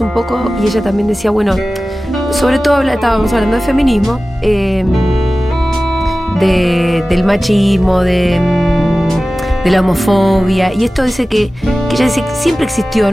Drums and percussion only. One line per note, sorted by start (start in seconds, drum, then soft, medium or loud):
0.66 snare soft
0.66 hi-hat pedal soft
1.51 brush sweep soft
1.51 snare soft
2.35 snare soft
2.35 hi-hat pedal soft
3.19 brush sweep soft
4.03 snare soft
4.03 hi-hat pedal soft
4.87 brush sweep soft
5.73 snare soft
5.73 hi-hat pedal soft
6.57 brush sweep soft
7.41 snare soft
7.41 hi-hat pedal soft
8.25 brush sweep soft
9.10 snare soft
9.10 hi-hat pedal soft
9.94 brush sweep soft
10.79 hi-hat pedal soft
11.07 snare soft
11.35 snare soft
11.63 brush sweep soft
11.63 kick soft
11.63 ride soft
12.48 snare soft
12.48 hi-hat pedal soft